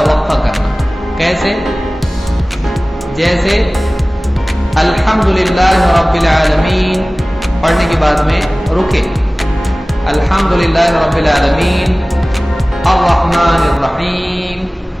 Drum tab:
CC |----------------|x---------------|----------------|----------------|
HH |x-x-x-x---------|x-x-x-x-x-x-x-o-|x-x-x-x-x-x-x-o-|x-x-x-x-x-x-x-o-|
CP |----x-----------|----x-------x---|----x-------x---|----x-------x---|
BD |o-----o---------|o--o--o---o-----|o--o--o-o-o-----|o--o--o---o-----|

CC |----------------|----------------|----------------|
HH |x-x-x-x-xxx-x-x-|x-x-x-x-x-x-x-o-|x-x-x-x-x-x-x-o-|
CP |----x-------x---|----x-------x---|----x-------x---|
BD |o--o--o-o-o-----|o--o--o---o-----|o--o--o-o-o-----|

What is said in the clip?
وقفہ کرنا۔ کیسے؟ جیسے الحمد للہ رب العالمین، پڑھنے کے بعد میں رکے۔ الحمد للہ رب العالمین، الرحمن الرحیم،